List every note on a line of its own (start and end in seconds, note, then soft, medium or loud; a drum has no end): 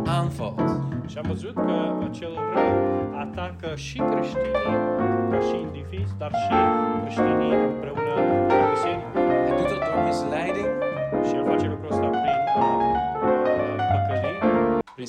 0.05 0.25 C#3 loud
0.26 0.37 E2 medium
0.39 0.58 A2 medium
0.58 0.70 D3 loud
0.58 0.69 F#3 medium
0.58 0.69 A3 medium
0.58 0.69 B3 medium
0.58 0.69 D4 medium
0.58 0.70 E4 medium
0.71 0.91 C#3 medium
0.92 1.03 B2 medium
1.04 1.24 A2 medium
1.25 1.32 F#2 loud
1.56 1.99 F#3 medium
1.56 1.99 A3 medium
1.56 2.00 B3 medium
1.56 2.00 C#4 medium
1.56 2.00 D#4 medium
2.02 2.21 A#2 medium
2.23 muted upright bass stroke soft
2.34 2.67 A2 medium
2.34 2.56 A4 medium
2.54 2.98 G3 medium
2.54 2.98 C4 medium
2.54 2.98 D4 medium
2.54 2.99 F4 medium
2.54 2.68 A#4 loud
2.67 3.00 G2 medium
2.67 3.20 G4 medium
3.01 3.20 A2 medium
3.21 muted upright bass stroke soft
3.33 3.66 F2 medium
3.66 3.98 C#2 medium
3.99 4.31 D2 medium
3.99 4.18 A3 medium
3.99 4.19 C4 medium
3.99 4.19 D4 medium
3.99 4.19 F4 medium
4.32 4.64 C2 medium
4.32 4.54 C5 medium
4.54 4.66 D5 loud
4.65 4.97 A1 medium
4.65 4.98 A3 medium
4.65 4.97 C4 medium
4.65 4.99 D4 medium
4.65 4.98 F4 medium
4.69 5.18 C5 medium
4.98 5.30 G#1 medium
4.98 5.30 A#3 medium
4.98 5.30 C4 medium
4.98 5.31 F4 medium
4.98 5.31 F#4 medium
5.31 5.64 D#2 medium
5.31 5.50 A#3 medium
5.31 5.50 C4 medium
5.31 5.51 F4 medium
5.31 5.51 G#4 medium
5.64 5.96 F2 medium
5.97 6.29 G2 loud
6.30 6.41 A#2 medium
6.30 6.53 F5 medium
6.41 6.51 G2 medium
6.50 6.63 F2 medium
6.50 6.94 A#3 medium
6.50 6.94 D4 medium
6.50 6.94 F4 medium
6.50 6.94 A4 loud
6.50 6.64 G5 medium
6.63 6.95 A2 medium
6.63 7.15 F5 medium
6.96 7.28 G#2 medium
7.17 7.48 A#3 medium
7.17 7.49 C4 medium
7.17 7.49 D#4 medium
7.17 7.49 F#4 medium
7.29 7.61 D#2 medium
7.50 7.61 A#3 medium
7.50 7.62 C4 medium
7.50 7.62 D#4 medium
7.50 7.62 G#4 medium
7.62 7.94 C2 medium
7.95 8.27 A#1 medium
7.95 8.17 A#4 medium
8.16 8.47 G3 medium
8.16 8.47 C4 medium
8.16 8.48 D4 medium
8.16 8.29 F4 loud
8.28 8.60 G1 medium
8.28 8.50 F4 medium
8.49 8.60 G3 loud
8.49 8.60 C4 medium
8.49 8.61 D4 medium
8.49 8.61 G4 loud
8.49 8.61 A#4 loud
8.61 8.93 A1 medium
8.61 8.82 A4 loud
8.83 8.90 F4 loud
8.94 9.13 A#1 medium
9.14 9.58 G3 medium
9.14 9.58 C4 medium
9.14 9.58 D4 medium
9.14 9.59 F4 loud
9.14 muted upright bass stroke soft
9.27 9.59 C2 medium
9.27 9.49 D#5 medium
9.51 9.61 C#5 medium
9.60 9.92 D2 loud
9.65 9.83 D5 medium
9.82 9.93 E5 loud
9.92 10.25 F2 medium
9.92 10.85 A3 medium
9.92 10.85 C4 medium
9.92 10.85 D4 medium
9.92 10.85 F4 medium
9.97 10.46 F5 medium
10.26 10.58 D#2 medium
10.49 10.60 D5 medium
10.59 10.91 D2 medium
10.63 10.82 C5 medium
10.82 10.93 D5 medium
10.92 11.24 C#2 medium
10.96 11.45 D#5 medium
11.12 11.44 G#3 medium
11.12 11.44 B3 medium
11.12 11.44 D#4 medium
11.12 11.45 F4 medium
11.24 11.57 B1 medium
11.46 11.57 G#3 medium
11.46 11.57 B3 medium
11.46 11.58 D#4 medium
11.46 11.58 F4 medium
11.58 11.77 G1 medium
11.79 muted upright bass stroke soft
11.90 12.11 F#1 medium
11.90 12.09 G#3 medium
11.90 12.10 A#3 medium
11.90 12.10 C#4 medium
11.90 12.11 F4 medium
12.12 12.25 F#5 loud
12.12 muted upright bass stroke soft
12.24 12.43 A#1 medium
12.24 12.46 F5 loud
12.45 12.58 G#5 loud
12.45 muted upright bass stroke soft
12.55 12.89 C2 loud
12.55 12.89 G#3 medium
12.55 12.90 A#3 medium
12.55 12.90 C#4 medium
12.55 12.90 F4 medium
12.61 12.80 A#5 loud
12.80 12.91 G#5 medium
12.90 13.22 D2 medium
12.95 13.13 F#5 medium
13.15 13.25 A4 medium
13.22 13.55 A2 medium
13.22 13.72 A3 medium
13.22 13.72 C4 medium
13.22 13.73 D4 medium
13.22 13.73 F#4 medium
13.27 13.46 C5 medium
13.45 13.56 D#5 loud
13.56 13.88 G#2 medium
13.56 13.78 D5 medium
13.79 13.90 F#5 loud
13.88 14.20 G2 medium
13.88 14.10 F5 medium
14.11 14.22 D#5 medium
14.21 14.53 F2 medium
14.21 14.43 D5 medium
14.41 14.81 A3 medium
14.41 14.81 A#3 medium
14.41 14.81 D4 medium
14.41 14.81 F4 loud
14.41 14.54 C5 medium
14.54 14.81 D2 medium
14.54 14.81 A#4 medium